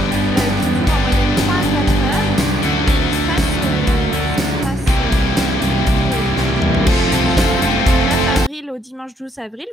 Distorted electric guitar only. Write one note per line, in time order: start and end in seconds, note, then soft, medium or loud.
0.00 0.85 G2 medium
0.00 0.86 D3 medium
0.00 0.87 G3 medium
0.00 0.87 B3 medium
0.00 0.89 D4 medium
0.00 0.88 G4 medium
0.87 2.61 G2 medium
0.87 2.60 D3 medium
0.87 2.61 G3 medium
0.87 2.62 B3 medium
0.87 2.62 D4 medium
0.87 2.63 G4 medium
2.62 4.61 D3 medium
2.62 4.62 A3 medium
2.62 4.62 D4 medium
2.62 4.62 F#4 medium
4.87 6.86 C3 medium
4.87 6.86 E3 medium
4.87 6.86 G3 medium
4.87 6.87 C4 medium
4.87 6.87 E4 medium
6.87 7.86 F3 loud
6.87 7.36 A3 medium
6.87 7.37 C4 medium
6.87 7.39 F4 loud
6.87 7.40 A4 loud
7.37 7.87 A3 medium
7.37 7.64 C4 medium
7.37 7.63 F4 medium
7.37 7.62 A4 medium
7.62 7.87 C4 medium
7.62 7.88 F4 medium
7.62 7.89 A4 medium
7.87 8.37 F3 medium
7.87 8.47 A3 medium
7.87 8.13 C4 medium
7.87 8.12 F4 medium
7.87 8.11 A4 loud
8.12 8.47 C4 medium
8.12 8.47 F4 medium
8.12 8.47 A4 medium